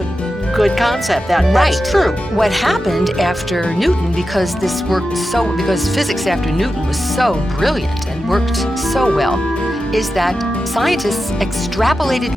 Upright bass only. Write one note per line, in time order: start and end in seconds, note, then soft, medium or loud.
0.00 0.31 D2 medium
0.41 0.80 A1 medium
0.90 1.30 E2 medium
1.38 1.78 D2 medium
1.88 2.09 B1 medium
2.13 2.34 A1 medium
2.37 2.77 G1 medium
2.86 3.27 E1 medium
3.37 3.77 A1 medium
3.86 4.26 D2 medium
4.35 4.75 G1 medium
4.84 5.24 D2 medium
5.33 5.74 C2 medium
5.83 6.23 G2 medium
6.33 6.73 G1 medium
6.82 7.22 D2 medium
7.31 7.71 G1 medium
7.81 8.21 D2 medium
8.31 8.71 C2 medium
8.81 9.21 G1 medium
9.31 9.71 C2 medium
9.80 10.20 G1 medium
10.29 10.69 C2 medium
10.79 11.19 G1 medium
11.28 11.68 G1 medium
11.77 12.18 D2 medium
12.28 12.35 A1 medium